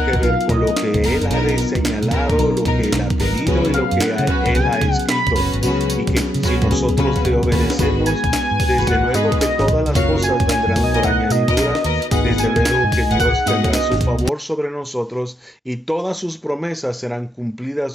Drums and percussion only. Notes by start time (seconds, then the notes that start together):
0.13 kick, closed hi-hat
0.23 closed hi-hat
0.41 closed hi-hat
0.49 kick, closed hi-hat
0.67 closed hi-hat
0.77 snare, clap, closed hi-hat
0.94 kick, closed hi-hat
1.04 open hi-hat
1.22 closed hi-hat
1.31 closed hi-hat
1.49 closed hi-hat
1.58 closed hi-hat
1.75 kick, closed hi-hat
1.85 snare, clap, closed hi-hat
2.03 closed hi-hat
2.11 kick, closed hi-hat
2.30 kick, closed hi-hat
2.39 closed hi-hat
2.57 closed hi-hat
2.65 kick, closed hi-hat
2.83 closed hi-hat
2.92 snare, clap, closed hi-hat
3.10 kick, closed hi-hat
3.20 open hi-hat
3.38 closed hi-hat
3.47 kick, closed hi-hat
3.65 closed hi-hat
3.74 closed hi-hat
3.91 closed hi-hat
4.00 snare, clap, closed hi-hat
4.18 closed hi-hat
4.27 kick, closed hi-hat
4.46 kick, closed hi-hat
4.55 closed hi-hat
4.73 closed hi-hat
4.81 kick, closed hi-hat
4.99 closed hi-hat
5.09 snare, clap, closed hi-hat
5.27 kick, closed hi-hat
5.36 open hi-hat
5.54 closed hi-hat
5.63 closed hi-hat, tambourine
5.81 closed hi-hat
5.90 closed hi-hat, tambourine
6.07 kick, closed hi-hat
6.16 snare, clap, closed hi-hat, tambourine
6.34 closed hi-hat
6.43 kick, open hi-hat, tambourine
6.62 kick, closed hi-hat
6.71 kick, closed hi-hat
6.89 kick, closed hi-hat
6.98 kick, closed hi-hat
7.16 kick, closed hi-hat
7.25 kick, closed hi-hat
7.43 kick, closed hi-hat
7.52 kick, open hi-hat
7.70 snare, closed hi-hat
7.79 kick, closed hi-hat, tambourine
8.06 closed hi-hat, tambourine
8.24 kick, closed hi-hat
8.33 snare, clap, closed hi-hat, tambourine
8.60 kick, open hi-hat, tambourine
8.78 closed hi-hat
8.87 kick, closed hi-hat, tambourine
9.14 closed hi-hat, tambourine
9.32 kick, closed hi-hat
9.41 snare, clap, closed hi-hat, tambourine
9.59 snare
9.68 kick, closed hi-hat
9.86 closed hi-hat
9.95 kick, closed hi-hat, tambourine
10.22 closed hi-hat, tambourine
10.40 kick, closed hi-hat
10.49 snare, clap, closed hi-hat, tambourine
10.76 kick, open hi-hat, tambourine
10.94 closed hi-hat
11.03 kick, closed hi-hat, tambourine
11.30 closed hi-hat, tambourine
11.48 kick, closed hi-hat
11.57 snare, clap, closed hi-hat, tambourine
11.75 snare
11.84 closed hi-hat
12.02 closed hi-hat
12.11 kick, closed hi-hat, tambourine
12.38 closed hi-hat, tambourine
12.56 kick, closed hi-hat
12.65 snare, clap, closed hi-hat, tambourine
12.92 kick, open hi-hat, tambourine
13.11 closed hi-hat
13.20 kick, closed hi-hat, tambourine
13.47 closed hi-hat, tambourine
13.64 kick, closed hi-hat
13.73 snare, clap, closed hi-hat, tambourine
13.92 snare
14.01 kick, closed hi-hat
14.19 closed hi-hat